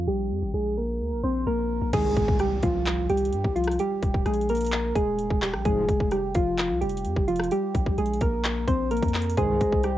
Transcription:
0.07 808-style bass A#1, synth keys G3 G4
0.31 808-style bass F2
0.42 808-style bass G#1
0.54 808-style bass A#1, synth keys G#3 G#4
0.77 synth keys A#3 A#4
1.00 808-style bass D2
1.12 808-style bass A#1
1.23 808-style bass A#1, synth keys C4 C5
1.47 808-style bass A#1, synth keys A#3 A#4
1.82 808-style bass A#1
1.93 analog polysynth C2 G2 D#3, 808-style bass C2, synth keys G#3 G#4, kick, closed hi-hat, crash, impact
2.17 808-style bass C2, kick, closed hi-hat
2.28 kick
2.39 synth keys G3 G4, cross-stick, closed hi-hat
2.63 808-style bass C2, synth keys F3 F4, kick, closed hi-hat
2.86 clap, closed hi-hat
3.10 808-style bass C2, synth keys G3 G4, closed hi-hat
3.17 closed hi-hat
3.25 closed hi-hat
3.33 808-style bass G2, closed hi-hat
3.44 808-style bass C2, kick
3.56 synth keys F3 F4, closed hi-hat
3.64 cross-stick, closed hi-hat
3.71 closed hi-hat
3.79 synth keys G3 G4, closed hi-hat
4.03 808-style bass D#1, kick, closed hi-hat
4.14 kick
4.26 808-style bass A#1, synth keys G#3 G#4, cross-stick, closed hi-hat
4.34 closed hi-hat
4.41 closed hi-hat
4.49 synth keys A#3 A#4, closed hi-hat
4.55 closed hi-hat
4.57 closed hi-hat
4.61 closed hi-hat
4.65 closed hi-hat
4.67 closed hi-hat
4.72 clap, closed hi-hat
4.95 808-style bass D#1, synth keys G#3 G#4, kick, closed hi-hat
5.19 closed hi-hat
5.30 808-style bass D#1, kick
5.42 synth keys G3 G4, clap, open hi-hat
5.54 808-style bass A#1, cross-stick
5.65 808-style bass F1, analog polysynth C2 G#2 F3, synth keys G#3 G#4, kick, closed hi-hat
5.89 808-style bass F1, kick, closed hi-hat
6.00 kick
6.11 synth keys G3 G4, cross-stick, closed hi-hat
6.35 808-style bass F1, synth keys F3 F4, kick, closed hi-hat
6.58 clap, closed hi-hat
6.70 808-style bass C2
6.81 808-style bass F1, synth keys G3 G4, closed hi-hat
6.89 closed hi-hat
6.97 closed hi-hat
7.05 808-style bass F2, closed hi-hat
7.16 808-style bass F1, kick
7.28 synth keys F3 F4, closed hi-hat
7.36 cross-stick, closed hi-hat
7.44 closed hi-hat
7.51 synth keys G3 G4, closed hi-hat
7.75 808-style bass A#1, kick, closed hi-hat
7.86 kick
7.98 808-style bass A#1, synth keys G#3 G#4, closed hi-hat
8.06 closed hi-hat
8.13 closed hi-hat
8.21 808-style bass A#1, synth keys A#3 A#4, kick, closed hi-hat
8.44 clap, closed hi-hat
8.68 808-style bass A#1, synth keys C4 C5, kick, closed hi-hat
8.91 synth keys A#3 A#4, closed hi-hat
8.97 closed hi-hat
9.03 808-style bass F2, kick, closed hi-hat
9.08 closed hi-hat
9.14 clap, closed hi-hat, open hi-hat
9.22 closed hi-hat
9.30 closed hi-hat
9.37 analog polysynth C2 G2 D#3, 808-style bass C2, synth keys G#3 G#4, harp C5, kick, closed hi-hat
9.60 808-style bass C2, harp D#5, kick, closed hi-hat
9.72 kick
9.83 synth keys G3 G4, harp G5, cross-stick, closed hi-hat

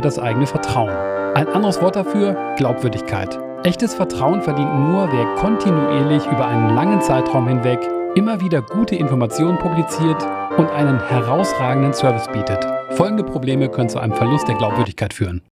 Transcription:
Already playing: bassoon D2, french horn F4, oboe A4
0.00 clarinet F4
0.26 bassoon G2, clarinet D4, french horn G4, oboe A#4, flute A#5
0.57 clarinet D4, oboe A#4, flute G5
0.86 bassoon G2, clarinet D4, oboe A#4, flute D5
1.15 clarinet D4, oboe A#4
1.46 bassoon A#2, clarinet D4, oboe G4
1.75 clarinet D4, oboe G4, flute E5
2.05 bassoon A#2, french horn D4, clarinet D4, oboe G4, flute F5
2.35 clarinet D4, oboe G4, flute G5
2.65 bassoon C3, clarinet C4, french horn E4, oboe G4, flute E5
2.96 clarinet C4, oboe G4
3.25 bassoon C3, clarinet C4, oboe G4
3.57 clarinet C4, oboe G4
3.87 bassoon F2, clarinet C4, french horn F4, oboe A4
4.17 oboe G4, flute F5
4.46 bassoon D2, clarinet D4, oboe F4, french horn A4, flute G5
4.77 flute A5
5.07 bassoon G2, clarinet D4, oboe G4, french horn G4, flute A#5
5.36 flute G5
5.66 clarinet D4, oboe G4, french horn A#4, flute D5
6.11 flute E5
6.25 bassoon A#2, french horn D4, clarinet D4, oboe G4, flute F5
6.41 flute A5
6.54 flute G5
6.69 flute A#5
6.84 bassoon C3, french horn E4, clarinet E4, oboe G4, flute A5
7.30 flute G5
7.45 bassoon F2, clarinet F4, french horn F4, oboe A4, flute F5
8.09 oboe D5
8.41 oboe C5
8.69 bassoon F2, french horn F4, clarinet A4, oboe C5
9.00 french horn F4, clarinet A4, oboe D5, flute F5
9.30 bassoon D2, french horn F4, clarinet A4, oboe E5, flute G5
9.46 flute A#5
9.60 french horn F4, clarinet A4, flute A5
9.90 bassoon G2, french horn D4, clarinet A#4, oboe D5, flute A#5
10.20 french horn D4, clarinet A#4, flute G5
10.50 bassoon G2, french horn D4, clarinet A#4, oboe C5, flute D5
10.80 french horn D4, clarinet A#4, oboe A#4
11.09 bassoon A#2, french horn D4, clarinet G4, oboe D5
11.38 french horn D4, clarinet G4, oboe C5, flute E5
11.68 bassoon A#2, french horn D4, clarinet G4, oboe D5, flute F5
11.97 french horn D4, clarinet G4, flute G5
12.27 bassoon C3, french horn C4, clarinet G4, flute E5, oboe E5
12.58 french horn C4, clarinet G4
12.88 bassoon C3, french horn C4, clarinet G4
13.19 french horn C4, clarinet G4
13.49 bassoon F2, french horn A3, clarinet F4
13.80 french horn A3, clarinet F4, flute F5
14.10 bassoon D2, french horn A3, clarinet F4, oboe D5, flute G5
14.26 flute A#5
14.40 french horn A3, clarinet F4, flute A5
14.69 bassoon G2, french horn A#3, clarinet D4, oboe C5, flute A#5

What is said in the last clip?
das eigene Vertrauen. Ein anderes Wort dafür, Glaubwürdigkeit. Echtes Vertrauen verdient nur, wer kontinuierlich über einen langen Zeitraum hinweg immer wieder gute Informationen publiziert und einen herausragenden Service bietet. Folgende Probleme können zu einem Verlust der Glaubwürdigkeit führen.